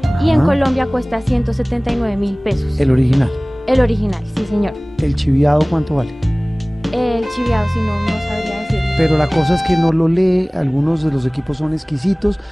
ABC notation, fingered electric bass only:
X:1
M:4/4
L:1/8
Q:"Swing" 1/4=97
K:F
V:1 name="Fingered electric bass" clef=bass
F,,,4 C,,4 | D,,4 A,,,4 | D,,4 A,,,4 | F,,,4 C,,4 |]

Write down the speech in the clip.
y en. Colombia cuesta 179 mil pesos. El original. El original, sí, señor. El chiviado, ¿cuánto vale? El chiviado, si no, no sabría decirle. Pero la cosa es que no lo lee, algunos de los equipos son exquisitos.